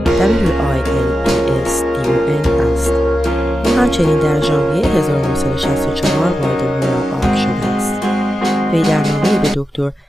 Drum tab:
CC |x-----------|------------|------------|------------|
RD |--x-x-x-x-x-|x-x-x-x-x-x-|x-x-x-x-x-x-|x-x-x-------|
SD |------o-----|------o-----|------o-----|------o-oooo|
BD |o-----------|o-----------|o-----------|o-----------|